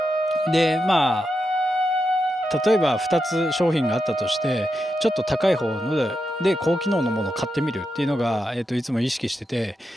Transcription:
Already playing: D#5
0.47 F#5
1.21 F#5
2.43 D#5
2.89 F#5
3.20 F5
3.83 D#5
5.58 A#4

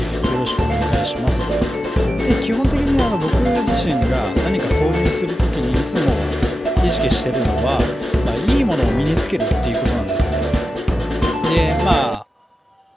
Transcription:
Already playing: A1 A3 D4 F#4
0.01 snare
0.10 D4 F#4 A4, snare
0.23 D3 A3 D4 F#4 A4 C6, kick, snare, hi-hat pedal
0.34 A5
0.44 D4 F#4 A4 C6, muted upright bass stroke, snare
0.52 snare
0.57 D2 D3 A3 D4 F#4 A4 A5, kick, snare
0.70 F5, snare
0.78 D4 F#4 A4 A5, snare
0.92 D3 A3 D4 F#4 A4 F5, kick, snare, hi-hat pedal
1.04 D5
1.14 D4 F#4 A4 F5, muted upright bass stroke, snare
1.26 A1 A3 D4 F#4 A4 D5, kick, snare
1.38 C5, snare
1.48 D4 F#4 A4 D5, snare
1.61 D3 A3 D4 F#4 A4 C5, kick, snare, hi-hat pedal
1.73 A4
1.83 D4 F#4 A4 C5, muted upright bass stroke, snare
1.90 snare
1.96 A1 A2 E3 G3 C#4 G4 A4, kick, snare
2.07 G4
2.17 G3 C#4 G4 A4, snare
2.29 A2 E3 G3 C#4 G4 A4, kick, snare, hi-hat pedal
2.51 G3 C#4 G4 A4, muted upright bass stroke, snare
2.64 E1 G3 C#4 G4 A4, kick, snare
2.75 snare
2.85 G3 C#4 G4 A4, snare
2.98 A2 E3 G3 C#4 G4 A4 C6, kick, snare, hi-hat pedal
3.11 A5
3.19 G3 C#4 G4 A4 C6, muted upright bass stroke, snare
3.26 snare
3.32 A1 A2 E3 G3 C#4 G4 A4 A5, kick, snare
3.43 F5, snare
3.53 G3 C#4 G4 A4 A5, muted upright bass stroke, snare
3.67 A1 A2 E3 G3 C#4 G4 A4 F5, kick, snare, hi-hat pedal
3.79 C5
3.88 G3 C#4 G4 A4 F5, muted upright bass stroke, snare
4.01 B1 G3 C#4 G4 A4 C5, kick, snare
4.12 C5, snare
4.22 G3 C#4 G4 A4 C5, muted upright bass stroke, snare
4.35 C#2 A2 E3 G3 C#4 G4 A4 C5, kick, snare, hi-hat pedal
4.47 A4
4.56 G3 C#4 G4 A4 C5, muted upright bass stroke, snare
4.64 snare
4.70 D2 D3 A3 D4 F#4 A4, kick, snare
4.82 F4
4.91 D4 F#4 A4, snare
5.04 D3 A3 D4 F#4 A4, kick, snare, hi-hat pedal
5.25 D4 F#4 A4, muted upright bass stroke, snare
5.37 A1 A3 D4 F#4 A4, kick, snare
5.51 snare
5.57 D4 F#4 A4, snare
5.71 D3 A3 D4 F#4 A4, kick, snare, hi-hat pedal
5.92 D4 F#4 A4, muted upright bass stroke, snare
6.05 D2 D3 A3 D4 F#4 A4, kick, snare, crash
6.19 snare
6.27 D4 F#4 A4, snare
6.39 D3 A3 D4 F#4 A4, kick, snare, hi-hat pedal
6.61 D4 F#4 A4, muted upright bass stroke, snare
6.65 E5
6.74 A1 A3 D4 F#4 A4 F#5, kick, snare
6.87 E5, snare
6.96 D4 F#4 A4 E5, snare
7.09 D3 A3 D4 F#4 A4 F#5, kick, snare, hi-hat pedal
7.22 E5
7.31 D4 F#4 A4 E5, muted upright bass stroke, snare
7.39 snare
7.43 D2 D3 A3 D4 F#4 A4 F#5, kick, snare
7.55 E5, snare
7.65 D4 F#4 A4 D5, snare
7.78 D3 A3 D4 F#4 A4, kick, snare, hi-hat pedal
7.99 D4 F#4 A4, muted upright bass stroke, snare
8.08 snare
8.12 B1 A3 D4 F#4 A4, kick, snare
8.25 snare
8.32 D4 F#4 A4, muted upright bass stroke, snare
8.47 A1 D3 A3 D4 F#4 A4, kick, snare, hi-hat pedal
8.69 D4 F#4 A4, muted upright bass stroke, snare
8.77 snare
8.82 G1 G3 D4 G4 B4, kick, snare
9.04 D4 G4 B4, snare
9.16 G3 D4 G4 B4, kick, snare, hi-hat pedal
9.38 D4 G4 B4 E5, muted upright bass stroke, snare
9.45 snare
9.50 B1 G3 D4 G4 B4 F#5, kick, snare
9.62 E5, snare
9.71 D4 G4 B4 E5, muted upright bass stroke, snare
9.84 C#2 G3 D4 G4 B4 F#5, kick, snare, hi-hat pedal
9.97 E5
10.05 D4 G4 B4 E5, muted upright bass stroke, snare
10.14 snare
10.19 D2 D3 A3 D4 F#4 A4 F#5, kick, snare
10.30 E5, snare
10.40 D4 F#4 A4 D5, snare
10.52 D3 A3 D4 F#4 A4, kick, snare, hi-hat pedal
10.74 D4 F#4 A4, muted upright bass stroke, snare
10.87 A1 A3 D4 F#4 A4, kick, snare
10.99 snare
11.08 D4 F#4 A4, snare
11.21 D3 A3 D4 F#4 A4 C6, kick, snare, hi-hat pedal
11.33 A5
11.42 D4 F#4 A4 C6, muted upright bass stroke, snare
11.55 D2 D3 A3 D4 F#4 A4 A5, kick, snare
11.68 F5, snare
11.77 D4 F#4 A4 A5, snare
11.89 D3 A3 D4 F#4 A4 F5, kick, snare, hi-hat pedal
12.02 D5
12.10 F#4 A4

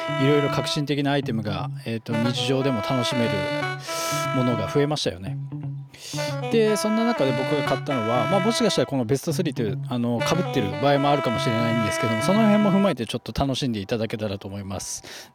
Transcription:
Already playing: E4
0.08 D3
0.22 C#3
0.48 D3
1.23 C#3
1.48 D3
1.59 C#3
2.10 D3 D4
2.24 C#3 C#4
2.36 B3
2.61 E4
3.12 D4
3.26 C#3
3.50 D3
3.61 C#3 F#4
3.88 E4
4.12 D3
4.25 C#3
4.50 D3
5.27 C#3
5.52 D3
5.63 C#3
6.13 D3
6.18 D4
6.28 C#3 C#4
6.42 B3
6.52 D3
6.66 E4
7.17 D4
7.29 C#3
7.54 D3
7.66 C#3 F#4
7.91 E4
8.16 D3
8.30 C#3
9.31 C#3
9.57 D3
9.68 C#3
10.19 D3 D4
10.33 C#3 C#4
10.46 B3
10.59 D3
10.72 D4
10.96 E4
11.35 C#3
11.59 D3
11.71 C#3
12.22 D3
12.35 C#3
12.61 D3

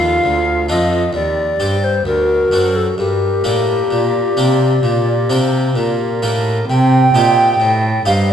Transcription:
Already playing: D#2 A3 D4 F4 F5
0.24 D2
0.69 F2 A3 D4 F4 D#5
1.13 D#2 G4 D5
1.60 G2 C4 G4
1.84 C5
2.05 D2 F#4 A#4
2.52 F#2 C4 D4 F#4
2.76 A4
2.98 G2 G4 A#4
3.44 A2 A#3 D4 G4
3.91 A#2 D5
4.37 C3 A#3 D4 G4
4.83 A#2
5.30 C3 A#3 D4 G4 C5
5.76 A#2 A#4
6.22 A2 A#3 D4 G4
6.69 C3 G5
7.14 A#2 C4 D#4 G4
7.60 A2
8.06 G2 C4 D#4 G4 F5
8.29 D5

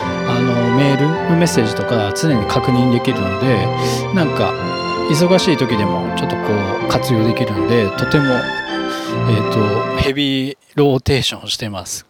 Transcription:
0.01 F1 F2 G3 G4 B4 D5 B5 D6
0.37 D3 G3 B3 G4
0.57 B4 G5 B5
0.77 D3 G3 B3 G4
1.14 F1 F2 A4 F5 A5
1.52 D3 G3 B3 G4 B4 D5 G5
1.92 D3 G3 B3 G4
2.30 E1 E2 A#3 G4 C5 G5 C6
2.67 E3 A#3 C4 G4
3.07 E3 A#3 C4 G4 C5 E5 C6 E6
3.42 E1 E2 A#3 G4 C5 G5 C6
3.80 E3 A#3 C4 G4
4.00 D5 A#5 D6
4.19 E3 A#3 C4 G4 C5 E5 C6 E6
4.57 F1 F2 A3 F4 C5 F5 C6 F6
4.93 F3 A3 C4 F4
5.14 D5 A#5 D6
5.33 F3 A3 C4 F4
5.68 F1 F2 A3 F4 C5 A5 C6
6.05 F3 A3 C4 F4 A4 C5 F5 A5
6.43 F3 A3 C4 F4 D5 A#5 D6
6.80 C2 C3 G3 E4 C5 G5 C6
7.17 E3 G3 C4 E4 G4
7.55 E3 G3 C4 E4 G4 C5 E5 C6 E6
7.92 C2 C3 A5 F6 A6
8.30 E3 G3 C4 E4 G4
8.68 E3 G3 C4 E4 C5 G5 E6 G6
8.72 C4 G4
9.06 A#1 A#2 G3 G4 C5 E5 C6 E6
9.43 E3 G3 C4 G4
9.82 E3 G3 C4 G4

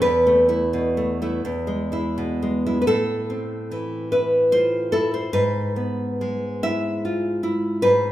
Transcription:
0.02 E2 B4
0.27 A3
0.49 A3 E4
0.73 B2
0.97 A3
1.22 A3 E4
1.45 E2
1.67 G#3
1.92 G#3 E4
2.18 B2
2.42 G#3
2.66 G#3 E4
2.82 B4
2.87 A2 A4
3.30 C4
3.71 E3
4.12 E4 B4
4.52 F4 C5
4.92 E4 A4
5.14 C5
5.33 G#2 B4
5.76 B3
6.21 G#3
6.63 E4 E5
7.05 F4
7.43 E4
7.82 G#2 B4

